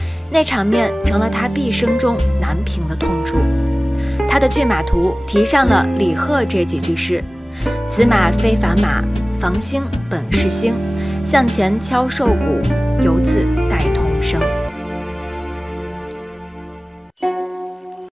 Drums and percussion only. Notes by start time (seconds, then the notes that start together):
1.03 brush sweep
2.19 brush sweep, snare, hi-hat pedal
3.35 brush sweep
4.50 brush sweep, snare, hi-hat pedal
5.66 brush sweep
6.83 brush sweep, snare, hi-hat pedal
7.60 snare
8.00 snare
8.38 snare
8.77 snare
9.15 hi-hat pedal, mid tom
9.54 mid tom
9.93 mid tom
10.31 brush sweep, kick, crash
11.48 brush sweep, snare, hi-hat pedal
12.64 brush sweep, snare
13.79 brush sweep, snare, hi-hat pedal